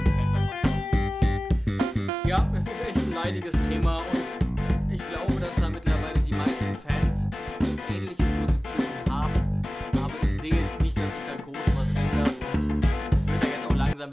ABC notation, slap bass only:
X:1
M:4/4
L:1/16
Q:"Swing 16ths" 1/4=103
K:Gmix
V:1 name="Slap bass" clef=bass
G,,,3 z G,,, z G,, z G,, z2 G,, z G,, z ^F,,, | G,,,2 z2 D,, z G,, z D,,2 z4 B,,, ^F,,, | G,,,2 z2 G,,, z G,, z G,, z2 G,, z G,, z ^F,,, | G,,,2 z2 D,, z G,, z D,,2 z4 B,,, ^F,,, |
G,,,2 z2 G,,, z G,, z G,, z2 G,, z4 | G,,,3 D,, z2 D,,2 z2 G,,,2 z2 B,,, ^F,,, |]